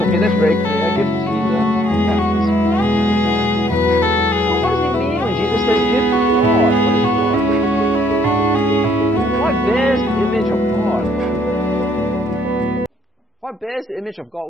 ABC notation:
X:1
M:3/4
L:1/16
Q:1/4=99
K:Bdor
V:1 name="Analog synth pad"
[F,Fc]12 | [F,FB]12- | [F,FB]12 | [G,Ec]12- |
[G,Ec]12 | [B,FB]12- | [B,FB]12 |]
V:2 name="Violin"
B4 A2 E2 F4 | G2 F2 E2 G6 | B2 A2 G2 F2 E2 G2- | G4 F2 E2 G2 F2 |
E2 F2 E2 F2 G2 E2 | F4 G2 F2 E4 | D8- D2 z2 |]
V:3 name="Grand piano"
F,, [CF] G, [CF]2 [CF] C, [CF] G, [CF] C, [CF] | E,, [EF] G, [EF]2 [EF] B,, [EF] G, [EF] B,, [EF] | E,, [EF] G, [EF]2 [EF] B,, [EF] G, [EF] B,, [EF] | C,, [EG] G, [EG]2 [EG] G,, [EG] G, E G,, [EG] |
C,, [EG] G, [EG]2 [EG] G,, [EG] G, [EG] G,, [EG] | D,, [FB] F, [FB]2 [FB] A,, [FB] F, [FB] A,, [FB] | D,, [FB] F, [FB]2 [FB] A,, [FB] F, [FB] A,, [FB] |]
V:4 name="Cello"
G,6 z2 A,4 | G,12 | F,6 z6 | B,12 |
C6 D2 C4 | B,6 A,2 G,4 | F,8 B,4 |]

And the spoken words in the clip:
Okay, that's very clear. Give to Caesar what his inscription is. But what does he mean when Jesus says, give to God what is God's? What bears the image of God? What bears the image of God?